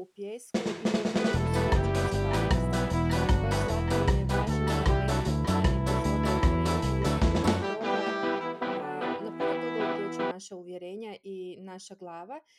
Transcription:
0.54 snare
0.66 snare
0.85 snare
0.94 snare
1.05 snare
1.16 B3 G4 B4, snare
1.24 snare
1.33 E1 A3 E4 A4, closed hi-hat
1.54 G3 B3 E4 G4 B4, closed hi-hat, tambourine
1.72 F#1 G3 E4 G4, kick, cross-stick, closed hi-hat
1.94 G3 B3 E4 G4 B4, closed hi-hat, tambourine
2.11 G1 G3 E4 G4, closed hi-hat
2.33 A1 G3 B3 E4 G4 B4, cross-stick, closed hi-hat, tambourine
2.51 B1 E3 B3 E4, muted clean electric guitar stroke, kick, cross-stick, closed hi-hat
2.72 G3 B3 E4 G4 B4, closed hi-hat, tambourine
2.90 E1 E3 B3 E4, closed hi-hat
3.11 F#3 G3 B3 D4 E4 F#4 G4 B4, closed hi-hat, tambourine
3.29 G1, kick, cross-stick, closed hi-hat
3.51 G3 B3 E4 G4 B4, closed hi-hat, tambourine
3.68 E1 E3 B3 E4, closed hi-hat
3.90 F#1 G3 B3 E4 G4 B4, closed hi-hat, tambourine
4.08 C2, kick, cross-stick, closed hi-hat
4.29 G3 B3 E4 G4 B4, closed hi-hat, tambourine
4.47 D2 A3 F#4 A4, closed hi-hat
4.68 F#3 A3 D4 E4 F#4 A4, closed hi-hat, tambourine
4.86 C2 G3 E4 G4, kick, cross-stick, closed hi-hat
5.08 F#3 A3 D4 E4 F#4 A4, closed hi-hat, tambourine
5.25 D2 E3 A3 E4, closed hi-hat
5.47 F#2 F#3 A3 D4 E4 F#4 A4, closed hi-hat, tambourine
5.64 C2, muted clean electric guitar stroke, kick, cross-stick, closed hi-hat
5.86 F#3 A3 D4 E4 F#4 A4, closed hi-hat, tambourine
6.04 D2, closed hi-hat
6.25 F#3 A3 D4 E4 F#4 A4, closed hi-hat, tambourine
6.43 E2, kick, cross-stick, closed hi-hat
6.65 F#3 A3 D4 E4 F#4 A4, closed hi-hat, tambourine
6.82 C2, closed hi-hat
7.04 D2 F#3 A3 D4 E4 F#4 A4, closed hi-hat, tambourine
7.22 E2 E3 A3 E4, muted clean electric guitar stroke, kick, snare
7.35 snare
7.43 F#2 F#3 A3 D4 E4 F#4 A4, tambourine
7.48 snare
7.62 G3 E4 G4
7.83 G3 B3 E4 G4 B4
8.23 B3 E4 G4 B4
8.40 E3 B3 E4
8.61 E3 B3 C4 E4 G4 B4
8.80 D3 B3 D4, muted clean electric guitar stroke
9.01 D3 B3 D4 E4 G4 B4
9.19 E3 B3 E4
9.40 B3 E4 G4 B4
9.80 B3 E4 G4 B4
10.19 B3 E4 G4 B4

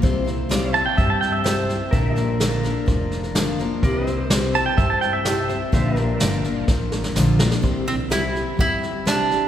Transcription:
0.02 C2 C3 G3 C4 E4 C5, kick, snare
0.24 C4 E4 C5, snare
0.49 C3 G3 C4 E4 C5 D5 F5, snare, hi-hat pedal
0.72 E4 C5 E5 A5, snare
0.76 C4 C5
0.86 G5
0.97 G2 G3 C4 E4 C5 E5, kick, snare
1.10 A5
1.21 G5, snare
1.32 E5
1.44 C3 G3 C4 E4 C5 E5, snare, hi-hat pedal
1.69 C4 E4 C5, snare
1.91 A#1 A#2 D3 F3 A#3 D4 A#4 E5, kick, snare
2.16 F3 A#3 D4 A#4 D5, snare
2.40 A#2 D3 F3 A#3 D4 A#4, snare, hi-hat pedal
2.63 F3 A#3 D4 A#4, snare
2.86 F1 F3 A#3 D4 A#4, kick, snare
3.11 snare
3.23 snare
3.35 A#2 D3 F3 A#3 D4 A#4, snare, hi-hat pedal
3.59 F3 A#3 D4 A#4, snare
3.83 C2 C3 G3 C4 E4 A#4 C5 D5, kick, snare
4.07 C4 E4 C5 E5, snare
4.30 C3 G3 C4 E4 C5, snare, hi-hat pedal
4.54 C4 E4 C5 A5, snare
4.66 G5
4.77 G2 G3 C4 E4 C5 E5, kick, snare
4.90 A5
5.01 G5, snare
5.13 E5
5.25 C3 G3 C4 E4 C5 E5, snare, hi-hat pedal
5.49 C4 E4 C5, snare
5.72 A#1 A#2 D3 F3 A#3 D4 A#4 C5 E5, kick, snare
5.96 F3 A#3 D4 A#4, snare
6.00 D5
6.20 G1 A#2 D3 F3 A#3 D4 A#4, snare, hi-hat pedal
6.44 F3 A#3 D4 A#4, snare
6.68 A1 F3 A#3 D4 A#4, kick, snare
6.92 snare
7.04 snare
7.15 A#1 A#2 D3 F3 A#3 D4 A#4, snare, hi-hat pedal
7.39 F3 A#3 D4 A#4, snare
7.51 snare
7.61 C2 C3 G3 C4 E4 G4, kick, snare
7.85 C4 E4 G4, snare
8.09 C3 G3 C4 E4 G4, snare, hi-hat pedal
8.33 C4 E4 G4, snare
8.57 G1 G3 C4 E4 G4, kick, snare
8.83 snare
9.05 C3 G3 C4 D4 E4 G4, snare, hi-hat pedal
9.29 C4 E4 G4, snare

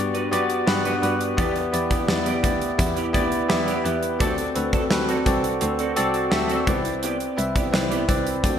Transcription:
Already playing: G2 B3 F#4 G4 B4 D5
0.14 D4 F#4 B4 D5, closed hi-hat
0.31 F#2 B3 D4 F#4 G4 B4 D5, closed hi-hat
0.49 muted clean electric guitar stroke, closed hi-hat
0.67 G2 B3 F#4 G4 B4, muted clean electric guitar stroke, snare
0.85 D4 F#4 B4 D5, closed hi-hat
1.02 G2 B3 D4 F#4 G4 B4 D5, closed hi-hat
1.20 muted clean electric guitar stroke, closed hi-hat
1.37 E2 B3 E4 G4 D5, kick, closed hi-hat
1.55 muted clean electric guitar stroke, closed hi-hat
1.72 E2 B3 E4 G4 D5, muted clean electric guitar stroke, closed hi-hat
1.90 B3 E4 G4 D5, kick, closed hi-hat
2.08 E2 B3 E4 G4 D5, snare
2.26 B3 E4 G4 D5, closed hi-hat
2.43 D2 B3 E4 G4 D5, muted clean electric guitar stroke, kick, closed hi-hat
2.61 muted clean electric guitar stroke, closed hi-hat
2.78 E2 B3 E4 G4 B4, muted clean electric guitar stroke, kick, closed hi-hat
2.97 B3 E4 G4 D5, closed hi-hat
3.13 D2 B3 E4 G4 D5, kick, closed hi-hat
3.32 muted clean electric guitar stroke, closed hi-hat
3.49 E2 B3 E4 G4 E5, snare
3.67 B3 E4 G4 D5, closed hi-hat
3.84 E2 B3 E4 G4 B4 D5, closed hi-hat
4.03 muted clean electric guitar stroke, closed hi-hat
4.19 D2 C4 F#4 A4 D5, kick, closed hi-hat
4.38 muted clean electric guitar stroke, closed hi-hat
4.55 D2 C4 F#4 A4 B4, muted clean electric guitar stroke, closed hi-hat
4.73 C4 F#4 A4 D5, kick, closed hi-hat
4.90 D2 C4 F#4 A4 B4, snare
5.08 C4 F#4 A4 D5, closed hi-hat
5.26 C2 C4 F#4 A4 D5, kick, closed hi-hat
5.44 muted clean electric guitar stroke, closed hi-hat
5.61 D2 C4 F#4 A4 C5, muted clean electric guitar stroke, closed hi-hat
5.79 C4 F#4 A4 D5, closed hi-hat
5.96 C2 C4 F#4 A4 D5, muted clean electric guitar stroke, closed hi-hat
6.14 muted clean electric guitar stroke, closed hi-hat
6.31 D2 C4 F#4 A4 E5, snare
6.49 C4 F#4 A4 D5, closed hi-hat
6.66 C2 B3 C4 E4 G4 B4 D5, kick, closed hi-hat
6.85 muted clean electric guitar stroke, closed hi-hat
7.03 B3 E4 G4 D5, closed hi-hat
7.20 muted clean electric guitar stroke, closed hi-hat
7.37 C2 C4 E4 B4 E5, muted clean electric guitar stroke, closed hi-hat
7.56 B3 E4 G4 D5, kick, closed hi-hat
7.72 C2 C4 E4 B4 D5, muted clean electric guitar stroke, snare
7.91 B3 E4 G4 D5, closed hi-hat
8.08 C2 C4 E4 B4 D5, kick, closed hi-hat
8.26 muted clean electric guitar stroke, closed hi-hat
8.43 D2 C4 F#4 A4 D5, muted clean electric guitar stroke, kick, closed hi-hat

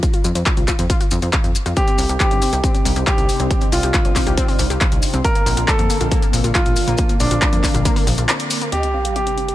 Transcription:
0.03 F4, kick, closed hi-hat, maracas
0.13 F4, closed hi-hat, maracas
0.24 F2 F4, closed hi-hat, maracas
0.35 F2 C5, closed hi-hat, maracas
0.46 F4, kick, clap, closed hi-hat, maracas
0.57 C2 F4, closed hi-hat, maracas
0.68 F4, kick, clap, closed hi-hat, maracas
0.79 F2 C5, closed hi-hat, maracas
0.90 F4, kick, closed hi-hat, maracas
1.01 F4, closed hi-hat, maracas
1.11 F2 C4, maracas
1.22 F2 C5, closed hi-hat, maracas
1.33 F5, kick, clap, closed hi-hat, maracas
1.44 F2, closed hi-hat, maracas
1.55 closed hi-hat, maracas
1.66 F2 F4, closed hi-hat, maracas
1.76 C3 C4 D4 D#4 G4, kick, closed hi-hat, maracas
1.87 C4, closed hi-hat, maracas
1.98 C2 C4, open hi-hat, maracas
2.09 C2 G4, closed hi-hat, maracas
2.20 C4 G4, kick, clap, closed hi-hat, maracas
2.31 G1 C4, closed hi-hat, maracas
2.42 C4, open hi-hat, maracas
2.53 C2 G4, closed hi-hat, maracas
2.64 C4, kick, closed hi-hat, maracas
2.75 C4, closed hi-hat, maracas
2.85 C2 G3, open hi-hat, maracas
2.96 C2 G4, closed hi-hat, maracas
3.07 G4 C5, kick, clap, closed hi-hat, maracas
3.18 C2, closed hi-hat, maracas
3.29 open hi-hat, maracas
3.39 C2 C4, closed hi-hat, maracas
3.50 C4, kick, closed hi-hat, maracas
3.61 C4, closed hi-hat, maracas
3.72 C2 C4 F4, open hi-hat, maracas
3.83 C2 G4, closed hi-hat, maracas
3.94 C4, kick, clap, closed hi-hat, maracas
4.05 G1 C4, closed hi-hat, maracas
4.16 C4, kick, clap, open hi-hat, maracas
4.27 C2 G4, closed hi-hat, maracas
4.37 C4, kick, closed hi-hat, maracas
4.48 C4, open hi-hat, maracas
4.59 C2 G3, open hi-hat, maracas
4.70 C2 G4, closed hi-hat, maracas
4.81 C5, kick, clap, closed hi-hat, maracas
4.92 C2, closed hi-hat, maracas
5.02 open hi-hat, maracas
5.13 C2 C4, closed hi-hat, maracas
5.24 D3 A#3 A#4, kick, closed hi-hat, maracas
5.35 A#3, closed hi-hat, maracas
5.46 A#1 A#3, open hi-hat, maracas
5.57 A#1 F4, closed hi-hat, maracas
5.68 A#3 A4, kick, clap, closed hi-hat, maracas
5.78 F2 A#3, closed hi-hat, maracas
5.90 A#3, open hi-hat, maracas
6.00 A#1 F4, closed hi-hat, maracas
6.11 A#3, kick, closed hi-hat, maracas
6.22 A#3, closed hi-hat, maracas
6.33 A#1 F3, open hi-hat, maracas
6.44 A#1 F4, closed hi-hat, maracas
6.55 F4 A#4, kick, clap, closed hi-hat, maracas
6.66 A#1, closed hi-hat, maracas
6.76 open hi-hat, maracas
6.87 A#1 A#3, closed hi-hat, maracas
6.97 A#3, kick, closed hi-hat, maracas
7.09 A#3, closed hi-hat, maracas
7.20 A#1 A#3 D4, open hi-hat, maracas
7.31 A#1 F4, closed hi-hat, maracas
7.41 A#3, kick, clap, closed hi-hat, maracas
7.53 F2 A#3, closed hi-hat, maracas
7.64 A#3, kick, clap, open hi-hat, maracas
7.74 A#1 F4, closed hi-hat, maracas
7.85 A#3, kick, closed hi-hat, maracas
7.96 A#3, open hi-hat, maracas
8.07 A#1 F3, open hi-hat, maracas
8.18 A#1 F4, closed hi-hat, maracas
8.29 A#4, clap, closed hi-hat, maracas
8.39 closed hi-hat, maracas
8.50 open hi-hat, maracas
8.61 A#3, closed hi-hat, maracas
8.72 C3 G3 C4 D4 D#4 G4 D#5, closed hi-hat, sub drop
8.83 C4, closed hi-hat
8.94 C4 F5
9.05 G4, closed hi-hat
9.16 C4 G4, closed hi-hat
9.27 C4, closed hi-hat
9.38 C4, closed hi-hat
9.48 G4, closed hi-hat

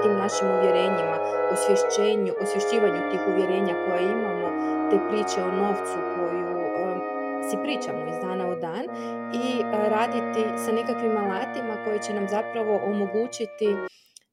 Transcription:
Already playing: A#2 G#4 B4 D#5
0.31 G#2 B4 E5 G#5
0.82 C#5
1.32 B4 E5 G#5
1.85 A#4 F#5
2.36 G#2 G#4 A#4 D5 F5
2.91 D4
3.16 D#4
3.40 F4 A#4 D5 F5
3.93 F#4
4.20 G#4
4.44 F#2 D#4 A#4 D#5 F#5
4.98 F4
5.24 F#4
5.51 G#4
5.77 F#4
6.03 F4
6.54 G#2 D#4 D#5 F#5
6.76 F4
6.85 D#4
6.93 C#4
7.02 D#4
7.10 C#4
7.67 B3 D#5 F#5
8.86 A#2 A#3 A#4 D#5 F5
10.06 C#5
10.66 D#5
10.95 F5
11.25 A#2 D5 F5 F#5
11.55 F5
11.85 D#5
12.46 D5
13.64 D#2 F#3 F#4 A#4

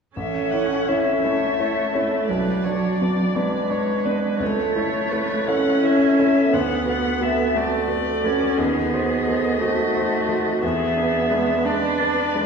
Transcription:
0.16 A1 C#4 A4 E5
0.51 E4 C#5 F#5
0.88 C#4 E4 C#5 E5
1.23 A3 C#4 E4 C#5
1.57 E4 C#5
1.93 C#4 E4 A4 C#5
2.27 B1 F#3 B4 D5
2.64 D4 C#5 D5
3.00 B3 D4 D5
3.35 G#3 B3 D4 B4 D5
3.70 D4 C#5 D5
4.05 B3 D4 B4 D5
4.40 C#2 A3 A4 C#5
4.76 E4 C#5
5.11 A3 E4 B4 C#5
5.46 A3 C#4 E4 A4 C#5 F#5
5.83 E4 C#5 E5
6.18 A3 E4 C#5 E5
6.51 D2 B3 F#5
6.85 F#4 B4 F#5
7.21 A3 F#4 B4 E5
7.54 A3 F#4 A4 B4 D5
7.88 F#4 B4
8.24 A3 C#4 F#4 B4
8.58 D#2 B3 G#4 D#5
8.94 F#4 C5
9.27 A3 F#4 C5
9.61 A3 F#4 C5
9.94 F#4 C5
10.29 A3 F#4 C5
10.63 E2 B3 G#4 E5
10.96 D4 B4
11.31 G#3 D4 B4
11.64 G#3 D4 B4 D5
12.00 D4 B4
12.35 G#3 D4 B4

